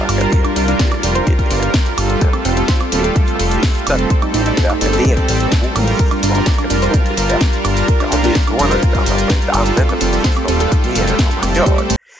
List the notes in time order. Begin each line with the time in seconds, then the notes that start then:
Already playing: G3 D4 F4 A#4 C5 A5
0.09 G1 G3 F4 A#4, open hi-hat, high woodblock
0.21 closed hi-hat
0.32 A#4, kick, closed hi-hat
0.44 D4, closed hi-hat, high woodblock
0.56 C2 G3 D4 F4 A#4, open hi-hat
0.68 G3 D4 F4 A#4, closed hi-hat
0.79 D5, kick, snare, closed hi-hat
0.92 D4, closed hi-hat, high woodblock
1.03 F1 G3 D4 F4 A#4, open hi-hat
1.15 C5, closed hi-hat
1.27 kick, closed hi-hat
1.39 kick, closed hi-hat
1.50 G1 G3 F4 A#4, open hi-hat
1.63 closed hi-hat
1.74 kick, snare, closed hi-hat
1.86 closed hi-hat
1.98 G1 G3 F4 A4, open hi-hat, high woodblock
2.10 closed hi-hat
2.21 A3 F4 G4 A4, kick, closed hi-hat
2.33 C4, closed hi-hat, high woodblock
2.45 F1 G3 C4 F4 A4, open hi-hat
2.57 G3 C4 F4 A4, closed hi-hat
2.68 C5, kick, snare, closed hi-hat
2.81 C4, closed hi-hat, high woodblock
2.92 D#1 G3 C4 F4 A4, open hi-hat
3.04 A4, closed hi-hat
3.16 kick, closed hi-hat
3.28 closed hi-hat
3.39 F1 G3 F4 A4, open hi-hat
3.51 closed hi-hat
3.63 kick, snare, closed hi-hat
3.75 closed hi-hat
3.87 F1 G3 C4 A4, open hi-hat, high woodblock
3.99 closed hi-hat
4.10 A3 C4 G4 C5, kick, closed hi-hat
4.22 D#4, closed hi-hat, high woodblock
4.34 A1 G3 C4 D#4 A4, open hi-hat
4.46 G3 C4 D#4 A4, closed hi-hat
4.57 A4, kick, snare, closed hi-hat
4.70 D#4, closed hi-hat, high woodblock
4.81 G1 G3 C4 D#4 A4, open hi-hat
4.93 A4, open hi-hat
5.05 kick, closed hi-hat
5.17 kick, closed hi-hat
5.28 A1 G3 C4 A4, open hi-hat
5.40 closed hi-hat
5.52 kick, snare, closed hi-hat
5.64 closed hi-hat
5.76 A1 G3 F4 A#4, open hi-hat, high woodblock
5.88 closed hi-hat
5.99 G3 D4 F4 A#4 A5, kick, closed hi-hat, shaker
6.11 D4, closed hi-hat, high woodblock, shaker
6.23 G1 G3 D4 F4 A#4, open hi-hat, shaker
6.35 G3 D4 F4 A#4, closed hi-hat, shaker
6.46 D5, kick, snare, closed hi-hat, shaker
6.58 D4, closed hi-hat, high woodblock, shaker
6.70 F1 G3 D4 F4 A#4, open hi-hat, shaker
6.82 C5, closed hi-hat, shaker
6.94 kick, closed hi-hat, shaker
7.06 closed hi-hat, shaker
7.17 G1 G3 F4 A#4, open hi-hat, shaker
7.29 closed hi-hat, shaker
7.41 kick, snare, closed hi-hat, shaker
7.53 closed hi-hat, shaker
7.65 G1 G3 F4 A#4, open hi-hat, high woodblock, shaker
7.77 closed hi-hat, shaker
7.88 A#4, kick, closed hi-hat, shaker
8.00 D4, closed hi-hat, high woodblock, shaker
8.12 C2 G3 D4 F4 A#4, open hi-hat, shaker
8.24 G3 D4 F4 A#4, closed hi-hat, shaker
8.35 D5, kick, snare, closed hi-hat, shaker
8.47 D4, closed hi-hat, high woodblock, shaker
8.59 F1 G3 D4 F4 A#4, open hi-hat, shaker
8.71 C5, closed hi-hat, shaker
8.83 kick, closed hi-hat, shaker
8.95 kick, closed hi-hat, shaker
9.06 G1 G3 F4 A#4, open hi-hat, shaker
9.18 closed hi-hat, shaker
9.30 kick, snare, closed hi-hat, shaker
9.42 closed hi-hat, shaker
9.54 G1 G3 F4 A4, open hi-hat, high woodblock, shaker
9.66 closed hi-hat, shaker
9.77 A3 G4 A4, kick, closed hi-hat, shaker
9.89 C4, closed hi-hat, high woodblock, shaker
10.01 F1 G3 C4 F4 A4, open hi-hat, shaker
10.13 G3 C4 F4 A4, closed hi-hat, shaker
10.24 C5, kick, snare, closed hi-hat, shaker
10.37 C4, closed hi-hat, high woodblock, shaker
10.48 D#1 G3 C4 F4 A4, open hi-hat, shaker
10.60 A4, closed hi-hat, shaker
10.72 kick, closed hi-hat, shaker
10.84 closed hi-hat, shaker
10.95 F1 G3 F4 A4, open hi-hat, shaker
11.07 closed hi-hat, shaker
11.19 kick, snare, closed hi-hat, shaker
11.31 closed hi-hat, shaker
11.43 F1 G3 C4 A4, open hi-hat, high woodblock, shaker
11.55 closed hi-hat, shaker
11.66 C4 G4, kick, closed hi-hat, shaker
11.78 A3, closed hi-hat, high woodblock, shaker
11.90 A1 G3 A3 C4 A4, open hi-hat, shaker